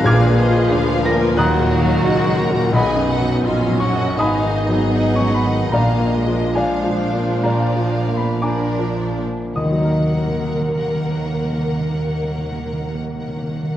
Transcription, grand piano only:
0.05 1.34 A#2 medium
0.05 1.02 D6 medium
0.05 1.01 F6 medium
0.05 1.01 G#6 medium
0.27 0.62 A#3 medium
0.50 0.85 F3 medium
0.71 1.07 D4 medium
0.94 1.30 F3 medium
1.05 1.36 A#6 medium
1.16 1.38 A#3 medium
1.37 2.03 D#2 medium
1.37 2.70 A#5 medium
1.37 2.70 D#6 medium
1.37 2.69 F#6 medium
1.59 1.95 A#2 medium
1.82 2.18 F#3 medium
2.04 2.41 D#4 medium
2.27 2.64 F#3 medium
2.50 2.73 A#2 medium
2.72 3.41 B1 medium
2.72 3.77 D#5 medium
2.72 3.77 F#5 medium
2.72 3.76 B5 medium
2.96 3.34 F#2 medium
3.20 3.58 F#3 medium
3.44 3.82 D#4 medium
3.67 4.07 F#3 medium
3.80 4.15 C#6 medium
3.92 4.17 F#2 medium
4.17 5.68 G#2 medium
4.17 5.11 G#5 medium
4.17 5.11 B5 medium
4.17 5.11 D#6 medium
4.43 4.84 D#3 soft
4.68 5.10 F#3 medium
4.95 5.36 D#4 medium
5.16 5.33 C#6 medium
5.20 5.62 F#3 soft
5.34 5.70 B5 medium
5.46 5.72 D#3 soft
5.72 7.40 A#2 medium
5.72 6.52 D5 medium
5.72 6.52 F5 soft
5.72 6.51 A#5 medium
6.00 6.44 A#3 soft
6.27 6.72 F3 soft
6.55 7.02 D4 soft
6.55 7.40 D5 soft
6.55 7.41 F5 soft
6.55 7.40 G#5 medium
6.84 7.31 F3 soft
7.14 7.63 A#3 soft
7.44 9.52 A#2 soft
7.44 8.13 D5 soft
7.44 8.13 F5 soft
7.44 8.12 A#5 medium
7.76 8.29 F3 soft
8.08 8.65 A#3 soft
8.17 8.41 B5 soft
8.42 9.03 D4 soft
8.42 9.52 G#5 soft
8.42 9.52 A#5 soft
8.42 9.52 D6 medium
8.79 9.41 F3 soft
9.19 9.56 A#3 soft
9.56 13.76 D#2 soft
9.56 9.90 D#5 soft
9.56 13.76 D#6 medium
9.63 13.76 D#3 soft
9.70 13.76 F#3 soft
9.78 13.76 D#4 soft
9.84 13.76 A#4 soft
9.91 13.76 D#5 soft

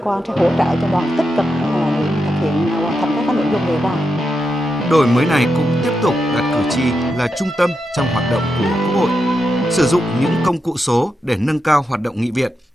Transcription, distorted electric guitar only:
0.36 0.99 E2 medium
0.36 0.99 B2 medium
0.36 0.98 E3 loud
0.99 1.36 E3 medium
0.99 1.37 B3 medium
0.99 1.37 E4 medium
1.38 1.63 E2 loud
1.38 1.63 B2 loud
1.38 1.63 E3 loud
1.64 2.00 D3 medium
1.64 2.01 A3 medium
1.64 2.01 D4 loud
2.02 2.64 G2 loud
2.02 2.64 D3 medium
2.02 2.64 G3 loud
2.65 2.91 A2 medium
2.65 2.91 E3 loud
2.65 2.91 A3 medium
2.91 3.53 D3 loud
2.91 3.53 A3 medium
2.91 3.54 D4 loud
3.53 3.90 E2 medium
3.53 3.90 B2 medium
3.53 3.91 E3 loud
3.92 4.16 G2 medium
3.92 4.16 D3 loud
3.92 4.17 G3 loud
4.17 4.80 D3 medium
4.17 4.80 A3 loud
4.17 4.80 D4 loud
4.81 5.43 B2 medium
4.81 5.43 F#3 medium
4.81 5.43 B3 medium
5.43 5.80 E2 loud
5.43 5.81 B2 loud
5.43 5.81 E3 loud
5.82 6.06 A2 loud
5.82 6.07 E3 loud
5.82 6.06 A3 loud
6.07 6.70 D3 medium
6.07 6.70 A3 medium
6.07 6.70 D4 loud
6.70 7.07 E2 loud
6.70 7.07 B2 medium
6.70 7.07 E3 loud
7.97 8.59 E2 loud
7.97 8.59 B2 loud
7.97 8.60 E3 loud
8.61 8.97 G2 medium
8.61 8.99 D3 loud
8.61 8.99 G3 loud
8.99 9.60 B2 medium
8.99 9.60 F#3 loud
8.99 9.60 B3 loud
9.62 10.23 A2 medium
9.62 10.24 E3 medium
9.62 10.24 A3 loud
10.25 10.49 E2 medium
10.25 10.49 B2 medium
10.25 10.49 E3 loud

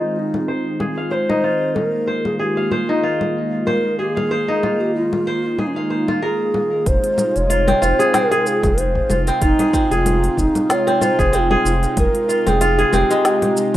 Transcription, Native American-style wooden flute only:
0.00 0.16 F4 medium
0.16 0.80 D#4 medium
0.16 0.20 F4 medium
1.11 1.77 C5 loud
1.11 1.15 C#5 medium
1.75 2.27 A#4 loud
2.25 2.38 G#4 medium
2.39 2.44 G#4 medium
2.43 2.73 G4 medium
2.71 3.35 F4 medium
3.67 3.97 A#4 medium
3.99 4.15 G4 medium
4.15 4.82 G#4 medium
4.81 4.94 G4 medium
4.95 5.61 F4 medium
5.59 5.68 D#4 medium
5.67 5.75 C#4 medium
5.74 6.23 D#4 medium
6.23 6.89 G#4 medium
6.88 7.38 C5 medium
7.37 7.85 C#5 loud
7.83 8.17 C5 medium
8.15 8.48 A#4 medium
8.47 8.81 G#4 medium
8.79 9.18 C5 medium
9.43 9.95 D#4 loud
9.93 10.40 F4 loud
10.39 10.73 D#4 loud
10.71 11.05 C#5 medium
11.03 11.37 C5 loud
11.36 11.72 F4 medium
11.36 11.40 G4 medium
11.99 12.51 A#4 loud
12.49 12.96 G#4 loud
12.95 13.76 G4 loud

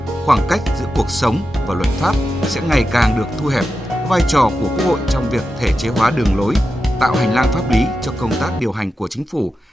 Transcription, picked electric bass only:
0.00 0.33 F1 medium
0.37 0.64 F1 medium
0.66 1.51 F1 medium
1.54 1.82 F1 medium
1.84 2.68 F#1 medium
2.72 3.13 F#1 medium
3.32 3.59 G#1 medium
3.62 3.89 A#1 medium
3.90 4.18 B1 medium
4.20 5.04 C#2 loud
5.08 5.35 C#2 medium
5.38 6.22 C#2 loud
6.25 6.53 A#1 medium
6.55 7.39 B1 loud
7.43 7.84 B1 loud
8.02 8.29 C#2 medium
8.32 8.59 F2 medium

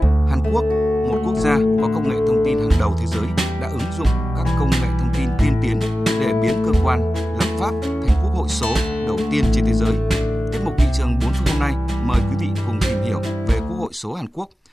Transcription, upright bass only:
0.02 1.33 D2 medium
1.37 2.67 A1 medium
2.70 4.00 E2 medium
4.04 5.35 B1 medium
5.39 6.69 A1 medium
6.73 8.04 E2 medium
8.08 9.39 D2 medium
9.43 10.74 A1 medium
10.78 12.09 C2 medium
12.14 13.45 G2 medium
13.49 13.86 D2 medium

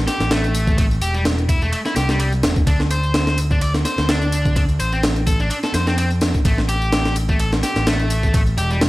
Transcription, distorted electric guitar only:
0.07 0.30 G4 medium
0.31 0.77 A3 medium
0.78 0.84 A3 loud
1.02 1.14 G4 medium
1.15 1.23 G3 loud
1.49 1.61 E4 loud
1.62 1.72 A3 loud
1.73 1.79 A3 loud
1.86 1.94 E4 medium
1.96 2.08 G4 medium
2.09 2.18 G3 loud
2.20 2.30 G3 medium
2.67 2.79 D4 loud
2.91 3.37 C5 medium
3.51 3.59 D4 medium
3.62 3.72 D5 medium
3.85 4.08 C5 medium
4.09 4.55 D4 medium
4.56 4.62 D4 loud
4.80 4.91 C5 medium
4.93 5.01 C4 medium
5.27 5.39 A4 loud
5.40 5.50 D4 loud
5.51 5.57 D4 loud
5.64 5.72 A4 medium
5.75 5.86 C5 medium
5.87 5.96 C4 loud
5.98 6.08 C4 medium
6.46 6.58 A3 loud
6.69 7.15 G4 medium
7.29 7.38 A3 medium
7.40 7.50 A4 medium
7.63 7.86 G4 medium
7.87 8.33 A3 medium
8.34 8.40 A3 loud
8.58 8.69 G4 medium
8.71 8.79 G3 loud

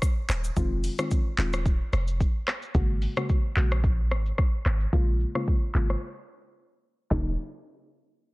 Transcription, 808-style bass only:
0.29 0.50 D#1 medium
0.57 0.89 F1 loud
1.38 1.80 D#1 medium
1.93 2.25 F1 medium
2.75 3.07 G#1 loud
3.57 4.13 A#1 medium
4.11 4.32 G#1 medium
4.66 4.86 G#1 loud
4.93 5.25 A#1 loud
5.75 5.95 G#1 medium
7.11 7.36 D#1 loud

